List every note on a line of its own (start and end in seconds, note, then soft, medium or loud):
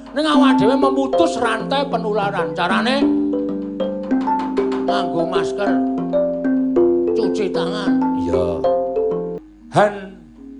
0.34 0.66 C4 medium
0.50 0.97 A5 medium
0.82 1.13 G4 medium
1.13 1.29 C5 medium
1.13 1.44 F5 medium
1.44 1.91 A4 medium
1.60 1.91 F3 medium
1.92 2.23 F3 medium
2.22 2.54 D3 medium
2.38 2.85 B4 medium
2.70 3.01 A3 medium
3.01 3.17 D4 medium
3.01 3.33 G4 medium
3.33 3.80 B4 soft
3.49 3.79 G3 medium
3.80 4.11 G3 medium
3.80 4.27 C5 medium
4.11 4.42 C4 medium
4.27 4.74 A5 medium
4.58 4.89 G4 medium
4.88 5.20 C5 medium
4.88 5.36 F5 medium
5.19 5.67 E5 medium
5.35 5.67 G4 medium
5.67 5.98 C4 medium
5.67 6.14 F5 medium
5.98 6.30 F3 medium
6.13 6.61 D5 medium
6.45 6.76 C4 medium
6.76 7.08 F4 medium
6.76 7.24 B4 medium
7.08 7.55 A4 medium
7.23 7.55 C4 medium
7.55 7.86 F3 medium
7.55 8.02 B4 medium
7.86 8.18 C4 medium
8.01 8.49 A5 medium
8.33 8.65 G4 medium
8.64 8.80 C5 medium
8.64 8.96 F5 medium
8.96 9.38 A4 medium
9.12 9.38 F3 medium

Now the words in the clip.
Ning awak dhewe memutus rantai penularan. Carane nganggo masker. Cuci tangan. Iya. Hand